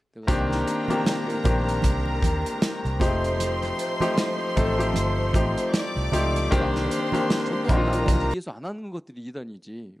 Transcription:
0.27 fingered electric bass C2, grand piano D#3 A#3 C4 D4 G4, violin section A#4 A#5, kick, closed hi-hat, muted conga
0.51 snare, muted conga
0.67 closed hi-hat
0.88 grand piano D#3 A#3 C4 D4 G4, closed hi-hat, high conga
1.05 snare, closed hi-hat, muted conga
1.30 closed hi-hat
1.44 fingered electric bass A#1, grand piano D#3 A#3 C4 D4 G4, kick, closed hi-hat, low conga
1.69 closed hi-hat
1.82 fingered electric bass C2, kick, closed hi-hat, muted conga, high conga
2.06 muted conga
2.22 fingered electric bass D#2, kick, closed hi-hat, high conga
2.46 closed hi-hat
2.62 snare, closed hi-hat, muted conga
2.85 fingered electric bass C2, closed hi-hat
3.00 fingered electric bass F1, grand piano F3 G#3 C4 D#4 G4, violin section C5 C6, kick, closed hi-hat, low conga
3.07 grand piano A3
3.24 closed hi-hat
3.40 closed hi-hat, muted conga
3.62 closed hi-hat, muted conga
3.79 closed hi-hat
4.00 grand piano F3 A3 C4 D#4 G4, closed hi-hat, high conga
4.17 snare, closed hi-hat, muted conga
4.56 fingered electric bass A1, grand piano F3 A3 C4 D#4 A4, kick, closed hi-hat, low conga
4.78 grand piano F3 A3 C4 D#4 G4, closed hi-hat
4.94 fingered electric bass G1, closed hi-hat, high conga
5.33 fingered electric bass A1, grand piano F3 A3 C4 D#4 G4, kick, closed hi-hat, high conga
5.58 closed hi-hat
5.74 violin section D5 D6, snare, closed hi-hat
5.95 fingered electric bass C2, closed hi-hat, muted conga
6.12 fingered electric bass C#2, grand piano F3 A3 C4 D#4 G4, closed hi-hat, low conga
6.36 closed hi-hat
6.51 fingered electric bass C2, grand piano D#3 A#3 C4 D4 G4, violin section C5 C6, kick, closed hi-hat
6.74 snare, muted conga
6.91 closed hi-hat
7.12 grand piano D#3 A#3 C4 D4 G4, closed hi-hat, high conga
7.30 snare, closed hi-hat
7.68 fingered electric bass A#1, grand piano D#3 A#3 C4 D4 D#4, violin section A#4 A#5, kick, closed hi-hat, low conga
7.76 grand piano F4
7.93 closed hi-hat
8.06 fingered electric bass C2, kick, closed hi-hat, high conga

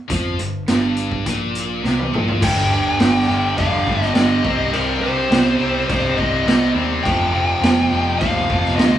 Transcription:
0.09 picked electric bass F2, distorted electric guitar F3, kick, closed hi-hat
0.39 picked electric bass G1, distorted electric guitar G2, closed hi-hat
0.68 picked electric bass G1, distorted electric guitar G2, snare, closed hi-hat
0.97 closed hi-hat
1.12 kick
1.25 picked electric bass A#1, distorted electric guitar A#2, kick, closed hi-hat
1.55 closed hi-hat
1.84 picked electric bass C2, distorted electric guitar C3, snare
1.99 high tom
2.13 picked electric bass A#1, distorted electric guitar A#2, mid tom
2.28 floor tom
2.42 picked electric bass G1, distorted electric guitar G2 D3 G3, lead electric guitar G5, kick, crash
2.70 distorted electric guitar G2 D3 G3
2.99 picked electric bass G1, distorted electric guitar G2 D3 G3, snare, crash
3.28 picked electric bass G1, distorted electric guitar G2 D3 G3
3.57 picked electric bass F1, distorted electric guitar G2 D3 G3, lead electric guitar F5, kick, crash
3.86 picked electric bass G1, distorted electric guitar G2 D3 G3, kick
4.01 lead electric guitar D#5, snare
4.14 picked electric bass G1, distorted electric guitar G2 D3 G3, lead electric guitar D#5, snare, crash
4.44 picked electric bass C2, distorted electric guitar C3 G3 C4, kick
4.72 picked electric bass C2, distorted electric guitar C3 G3 C4, lead electric guitar A#4, crash
5.01 picked electric bass C2, distorted electric guitar C3 G3 C4, lead electric guitar C5
5.30 picked electric bass C2, distorted electric guitar C3 G3 C4, snare, crash
5.59 picked electric bass C2, distorted electric guitar C3 G3 C4
5.88 picked electric bass C2, distorted electric guitar C3 G3 C4, lead electric guitar C5, kick, crash
6.17 picked electric bass C2, distorted electric guitar C3 G3 C4, lead electric guitar D#5, kick
6.46 picked electric bass C2, distorted electric guitar C3 G3 C4, snare, crash
6.75 picked electric bass D#2, distorted electric guitar C3 G3 C4
7.03 picked electric bass F1, distorted electric guitar F2 C3 F3, lead electric guitar G5, kick, crash
7.32 distorted electric guitar F2 C3 F3
7.61 picked electric bass F1, distorted electric guitar F2 C3 F3, snare, crash
7.91 picked electric bass F1, distorted electric guitar F2 C3 F3
8.18 picked electric bass D#2, distorted electric guitar F2 C3 F3, lead electric guitar F5, kick, crash
8.49 picked electric bass F1, distorted electric guitar F2 C3 F3, kick
8.65 snare
8.76 picked electric bass D2, distorted electric guitar F2 C3 F3, lead electric guitar D#5, snare, crash
8.94 snare

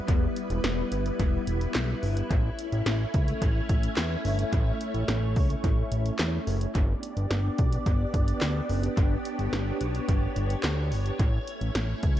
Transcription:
Already playing: string machine G3 B3 E4 B4
0.08 analog synth bass E1, kick, closed hi-hat
0.36 closed hi-hat
0.50 analog synth bass E1, closed hi-hat
0.64 analog synth bass E1, snare, closed hi-hat
0.92 analog synth bass G1, closed hi-hat
1.06 closed hi-hat
1.20 analog synth bass E1, kick, closed hi-hat
1.47 analog synth bass E1, closed hi-hat
1.61 closed hi-hat
1.75 analog synth bass B1, snare, clap, closed hi-hat
2.03 analog synth bass G1, open hi-hat
2.17 closed hi-hat
2.31 analog synth bass A1, string machine A3 C#4 C#5, kick, closed hi-hat
2.59 closed hi-hat
2.72 analog synth bass A1, closed hi-hat
2.86 analog synth bass A1, snare, closed hi-hat
3.14 analog synth bass C#2, kick, closed hi-hat
3.28 closed hi-hat
3.42 analog synth bass A1, kick, closed hi-hat
3.69 analog synth bass A1, kick, closed hi-hat
3.83 closed hi-hat
3.97 analog synth bass E2, snare, clap, closed hi-hat
4.25 analog synth bass G1, open hi-hat
4.39 closed hi-hat
4.53 analog synth bass A1, kick, closed hi-hat
4.81 closed hi-hat
4.94 analog synth bass A1, closed hi-hat
5.08 analog synth bass A1, snare, closed hi-hat
5.36 analog synth bass C#2, kick, open hi-hat
5.50 closed hi-hat
5.64 analog synth bass A1, kick, closed hi-hat
5.92 analog synth bass A1, closed hi-hat
6.06 closed hi-hat
6.19 analog synth bass E2, snare, clap, closed hi-hat
6.47 analog synth bass F#1, open hi-hat
6.61 closed hi-hat
6.75 analog synth bass G1, string machine B3 D4 G4 D5, kick, closed hi-hat
7.03 closed hi-hat
7.17 analog synth bass G1, closed hi-hat
7.31 analog synth bass G1, snare, closed hi-hat
7.58 analog synth bass B1, kick, closed hi-hat
7.72 closed hi-hat
7.86 analog synth bass G1, kick, closed hi-hat
8.14 analog synth bass G1, kick, closed hi-hat
8.28 closed hi-hat
8.41 analog synth bass D2, snare, clap, closed hi-hat
8.69 analog synth bass F#1, open hi-hat
8.83 closed hi-hat
8.97 analog synth bass G1, string machine C#5, kick, closed hi-hat
9.25 closed hi-hat
9.39 analog synth bass G1, closed hi-hat
9.53 analog synth bass G1, snare, closed hi-hat
9.81 analog synth bass B1, closed hi-hat
9.95 closed hi-hat
10.08 analog synth bass G1, kick, closed hi-hat
10.36 analog synth bass G1, closed hi-hat
10.50 closed hi-hat
10.64 analog synth bass D2, snare, clap, closed hi-hat
10.92 analog synth bass G1, open hi-hat
11.06 closed hi-hat
11.19 analog synth bass A1, string machine A3 C#4 E4, kick, closed hi-hat
11.48 closed hi-hat
11.61 analog synth bass A1, closed hi-hat
11.75 analog synth bass A1, snare, closed hi-hat
12.03 analog synth bass C#2, kick, closed hi-hat

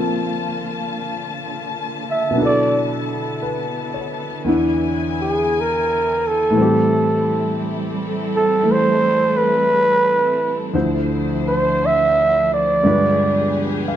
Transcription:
Already playing: grand piano A#2 F3 A#3 C4 D4 F4, string section D3 A#3 F4 A5
2.10 muted trumpet E5
2.31 grand piano B2 F#3
2.35 grand piano B3 D4, string section B3 E4
2.40 grand piano E4 A4
2.45 muted trumpet D5
3.42 grand piano B4
3.94 grand piano C#5
4.44 grand piano E2 E3 B3
4.48 grand piano D4 E4, string section G#5
5.21 muted trumpet G#4
5.60 muted trumpet A#4
6.27 muted trumpet A4
6.50 grand piano A2 E3
6.56 grand piano G3 C4, string section G3 C4 A4
6.62 grand piano G4
8.36 muted trumpet A4
8.63 grand piano E3 A3 A4
8.72 muted trumpet C5
9.37 muted trumpet B4
10.74 grand piano D2 D3 F3 E4 C5, string section F3 D4 C5
11.48 muted trumpet C5
11.86 muted trumpet E5
12.53 muted trumpet D5
12.83 grand piano G2 D3 G#3 F4 B4, string section B3 G4 G#4
13.88 grand piano F5

